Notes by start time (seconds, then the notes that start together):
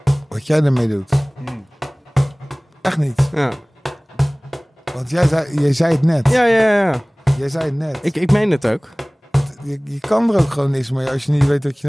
0.07 cajon bass
0.41 cajon slap
0.76 cajon slap
1.12 cajon bass
1.31 cajon slap
1.47 cajon slap
1.82 cajon slap
2.16 cajon bass
2.51 cajon slap
2.85 cajon slap
3.19 cajon bass
3.36 cajon slap
3.52 cajon slap
3.85 cajon slap
4.19 cajon bass
4.53 cajon slap
4.87 cajon slap
5.23 cajon bass
5.41 cajon slap
5.58 cajon slap
5.92 cajon slap
6.25 cajon bass
6.60 cajon slap
6.94 cajon slap
7.27 cajon bass
7.45 cajon slap
7.61 cajon slap
7.95 cajon slap
8.29 cajon bass
8.64 cajon slap
8.99 cajon slap
9.34 cajon bass
9.69 cajon slap
10.04 cajon slap
10.39 cajon bass
10.73 cajon slap
11.07 cajon slap
11.26 cajon slap
11.41 cajon bass